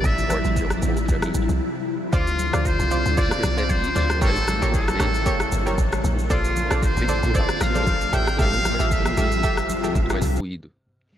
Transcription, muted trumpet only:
X:1
M:4/4
L:1/8
Q:"Swing 16ths" 1/4=115
K:F
V:1 name="Muted trumpet"
e2 z6 | F2 c2 d2 c2 | A2 A4- A z | F2 c2 d f2 g |
f2 e4 z2 |]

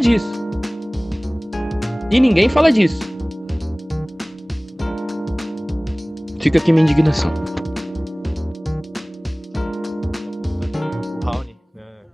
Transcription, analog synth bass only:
X:1
M:4/4
L:1/16
Q:"Swing 16ths" 1/4=101
K:Ebm
V:1 name="Analog synth bass" clef=bass
B,,, z2 B,,, z2 B,,,2 =D,, z B,,, B,,, B,, B,,, z D,, | E,,2 z D,, z D,, z E,, E,, z E, z4 z | B,,, z2 B,,, z2 B,,,2 z2 =D,, D,, z2 B,,, D,, | E,,2 z D,, z D,, z E,, E,, z E, z4 z |
B,,, z2 F,, z2 F,,2 E, B,, z E,, z4 |]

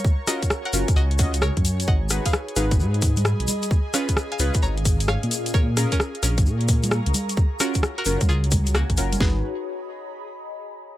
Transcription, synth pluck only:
X:1
M:4/4
L:1/16
Q:"Swing 16ths" 1/4=131
K:G#dor
V:1 name="Synth pluck"
z2 [Fd]2 z [Af]2 z [Fd]2 z2 [Ac]2 z2 | [df]2 z [Ge]2 z [Ge]2 z8 | z2 [ce]2 z [eg]2 z [ca]2 z2 [ce]2 z2 | [Ac]2 z [CA]2 z [CA]2 z8 |
z2 [FA]2 z [FA]2 z [EG]2 z2 [A,F]2 z2 | G2 z12 z2 |]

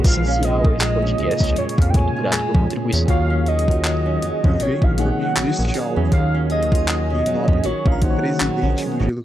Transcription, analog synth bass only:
X:1
M:4/4
L:1/16
Q:"Swing 16ths" 1/4=79
K:Ebm
V:1 name="Analog synth bass" clef=bass
B,,,6 D,, D,, F,, F,,2 z F,, F,, z _F,, | E,,6 F,, F,, B,,, B,,,2 z B,,, B,,, z _F,, | E,,6 F,, F,, B,,, B,,,2 z B,,, B,,, z =A,,, |]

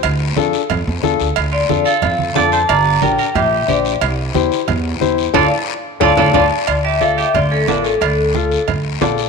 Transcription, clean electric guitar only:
X:1
M:4/4
L:1/16
Q:1/4=180
K:Dm
V:1 name="Clean electric guitar"
z16 | z2 F4 A6 d2 c2 | d4 B2 B2 G4 G3 z | z16 |
[FAd]2 z6 [FAd]2 [FAd]2 [FAd]2 z2 | F2 G2 A2 G2 F2 ^C2 D2 C2 | D8 z8 |]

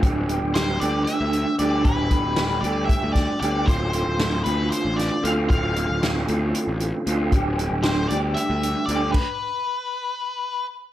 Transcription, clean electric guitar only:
X:1
M:7/8
L:1/8
Q:1/4=115
K:Gmix
V:1 name="Clean electric guitar"
[G,,D,G,DG] [G,DG] [G,,D,G,DG] [G,DG]3 [D,G,DG] | [G,,D,G,DG] [G,DG] [G,,D,G,DG] [G,DG]3 [D,G,DG] | [D,,A,,D,A,CF] [D,A,CF] [D,,A,,D,A,CF] [D,A,CF]3 [D,A,CF] | [D,,A,,D,A,CF] [D,A,CF] [D,,A,,D,A,CF] [D,A,CF]3 [D,A,CF] |
[G,,D,G,DG] [G,DG] [G,,D,G,DG] [G,DG]3 [D,G,DG] | z6 z |]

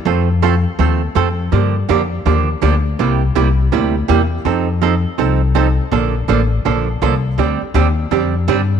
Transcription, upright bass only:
X:1
M:4/4
L:1/8
Q:"Swing" 1/4=164
K:Fmix
V:1 name="Upright bass" clef=bass
F,,4 E,,2 F,,2 | G,,2 F,,2 E,,2 D,,2 | C,,2 C,,2 D,,2 =E,,2 | F,,4 C,,4 |
B,,,2 A,,,2 B,,,2 C,,2 | D,, z E,,2 F,,2 G,,2 |]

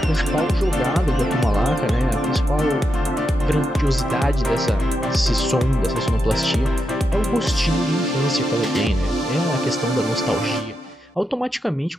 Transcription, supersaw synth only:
X:1
M:4/4
L:1/16
Q:1/4=129
K:Dm
V:1 name="Supersaw synth"
[CDFAd]2 [CDFAd]4- [CDFAd] [CDFAd] [CDFAd]2 [CDFAe]2 [CDFAc]4 | [CDFAd]2 [CDFAd]4- [CDFAd] [CDFAd] [CDFAd]2 [CDFAe]2 [CDFAc]4 | [Gce]2 [Gce]4- [Gce] [Gce] [Gce]2 [Gcg]2 [Gcd]4 | [Gce]2 [Gce]4- [Gce] [Gce] [Gce]2 z [Gcg] [Gcg]2 [Gcg]2 |
[CDFAd]16- | [CDFAd]16 |]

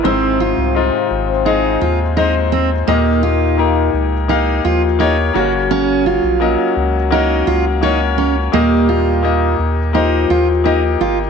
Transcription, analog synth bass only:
X:1
M:4/4
L:1/16
Q:1/4=85
K:Ab
V:1 name="Analog synth bass" clef=bass
A,,,3 C,,2 z A,,,4 E,,6 | E,,6 D,,4 E,,4 _G,,,2- | _G,,,3 B,,,2 z D,,4 D,,6 | E,,6 E,,4 E,,4 G,,,2 |]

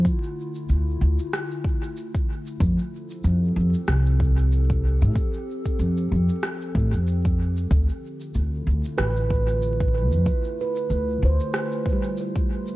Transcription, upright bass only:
X:1
M:4/4
L:1/16
Q:"Swing 16ths" 1/4=94
K:Ddor
V:1 name="Upright bass" clef=bass
z4 D,,2 D,, z8 z | F,, z3 F,,2 F,, z C,,6- C,, A,, | z4 F,,2 F,, z3 A,, F,,4- F,, | D,, z3 D,,2 D,, z A,,,6- A,,, F,, |
z4 D,,2 D,, z8 z |]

